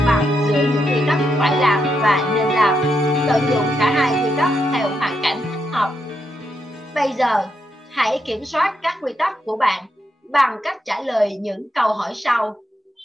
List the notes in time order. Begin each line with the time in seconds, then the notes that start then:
Already playing: B1 E3 B3 D#4 G#4 D#5 B5 D#6
0.21 D3 A4 F#5 C#6 D6
0.54 C#4
0.87 F#4
1.19 C#4
1.51 F#4
1.84 C#4
2.17 A4
2.50 F#4
2.83 D3
3.15 C#4
3.48 F#4
3.80 C#4
4.13 F#4
4.45 C#4
4.78 A4
5.11 F#4
5.43 E3 G#4 D#5 B5 D#6
5.76 B3
6.09 D#4
6.41 B3
6.74 D#4
7.07 B3
7.39 G#4
7.72 D#4
8.04 E3 C#6
8.37 B3
8.70 D#4
9.02 B3
9.35 D#4
9.67 B3
10.00 G#4
10.32 D#4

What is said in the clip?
bằng giữa những quy tắc phải làm và nên làm, tận dụng cả hai quy tắc theo hoàn cảnh thích hợp. Bây giờ, hãy kiểm soát các quy tắc của bạn bằng cách trả lời những câu hỏi sau.